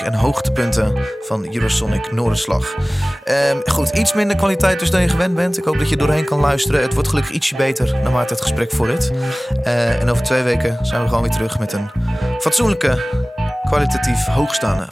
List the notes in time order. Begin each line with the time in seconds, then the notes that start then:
Already playing: E5
0.05 muted clean electric guitar stroke
0.19 C2 B3 E4 G4
0.31 C5, muted clean electric guitar stroke
0.44 C2, muted clean electric guitar stroke
0.56 B3 E4 G4
0.70 B1, muted clean electric guitar stroke
0.82 C2 B4, muted clean electric guitar stroke
0.96 B3 E4 G4
1.09 A4, muted clean electric guitar stroke
1.22 muted clean electric guitar stroke
1.34 muted clean electric guitar stroke
1.48 muted clean electric guitar stroke
1.59 A#1 B3 E4 A4
1.73 muted clean electric guitar stroke
1.86 B1 B3 D#4 A4
2.12 muted clean electric guitar stroke
2.25 A1 B3 D#4 A4
2.37 muted clean electric guitar stroke
2.51 B1, muted clean electric guitar stroke
2.63 B3 D#4 A4
2.77 F#1, muted clean electric guitar stroke
2.89 F#1, muted clean electric guitar stroke
3.02 B3 D#4 A4
3.14 muted clean electric guitar stroke
3.28 muted clean electric guitar stroke
3.40 B3 D#4 A4 B4
3.55 muted clean electric guitar stroke
3.67 D#2 D5, muted clean electric guitar stroke
3.80 B3 D#4 A4
3.92 E2 B3 D4 G4
4.18 muted clean electric guitar stroke
4.32 E2 B3 D4 G4
4.44 B4, muted clean electric guitar stroke
4.58 D2, muted clean electric guitar stroke
4.70 B3 D4 G4
4.84 E2, muted clean electric guitar stroke
4.96 B1 A4, muted clean electric guitar stroke
5.09 B3 D4 G4
5.22 G4, muted clean electric guitar stroke
5.36 muted clean electric guitar stroke
5.47 muted clean electric guitar stroke
5.61 muted clean electric guitar stroke
5.73 G#1 B3 D4 A4
5.87 muted clean electric guitar stroke
5.98 A1 C4 E4 G4
6.25 muted clean electric guitar stroke
6.38 C2 C4 E4 G4
6.51 muted clean electric guitar stroke
6.64 A1, muted clean electric guitar stroke
6.76 C4 E4 G4
6.90 A1, muted clean electric guitar stroke
7.02 G1, muted clean electric guitar stroke
7.16 C4 E4 G4
7.28 muted clean electric guitar stroke
7.41 muted clean electric guitar stroke
7.54 C4 E4 G4 A4
7.67 muted clean electric guitar stroke
7.79 C2, muted clean electric guitar stroke
7.83 C5
7.93 B3 E4 G4
8.06 B3 E4 G4
8.32 muted clean electric guitar stroke
8.46 D2 B3 E4 G4 A4
8.58 muted clean electric guitar stroke
8.71 D2, muted clean electric guitar stroke
8.83 B3 E4 G4 B4
8.97 C2, muted clean electric guitar stroke
9.10 C3, muted clean electric guitar stroke
9.23 B3 E4 G4
9.35 C5, muted clean electric guitar stroke
9.49 C2, muted clean electric guitar stroke
9.61 muted clean electric guitar stroke
9.75 muted clean electric guitar stroke
9.87 A#1 B3 E4 A4 B4
10.01 D5, muted clean electric guitar stroke
10.13 B1 B3 D#4 A4 D#5
10.39 muted clean electric guitar stroke
10.53 D#2 B3 D#4 A4
10.65 muted clean electric guitar stroke
10.79 B1, muted clean electric guitar stroke
10.91 B3 D#4 A4
11.04 B1, muted clean electric guitar stroke
11.16 A1, muted clean electric guitar stroke
11.30 B3 D#4 A4
11.42 muted clean electric guitar stroke
11.55 muted clean electric guitar stroke
11.67 B3 D#4 A4
11.81 muted clean electric guitar stroke
11.94 A#1, muted clean electric guitar stroke
12.08 B3 D#4 A4
12.19 B1 B3 D#4 A4 B4
12.45 B3 D#4 A4
12.59 A1 B3 D#4 A4
12.72 B4, muted clean electric guitar stroke
12.85 A1, muted clean electric guitar stroke
12.97 B3 D#4 A4
13.11 B1, muted clean electric guitar stroke
13.23 D#5, muted clean electric guitar stroke
13.38 A1 B3 D#4 A4
13.49 F#5, muted clean electric guitar stroke
13.63 F#1, muted clean electric guitar stroke
13.75 B1 F#5, muted clean electric guitar stroke
13.89 B3 D#4 A4
14.01 G#1 B3 D#4 A4
14.15 muted clean electric guitar stroke
14.26 A1 C4 G4 A4 E5
14.52 C4 G4 A4
14.66 G1 C4 G4 A4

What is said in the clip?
en hoogtepunten van Eurosonic Noorderslag. Ehm, goed, iets minder kwaliteit dus dan je gewend bent. Ik hoop dat je doorheen kan luisteren. Het wordt gelukkig ietsje beter naarmate het gesprek. Eh, en over twee weken zijn we gewoon weer terug met een fatsoenlijke, kwalitatief hoogstaande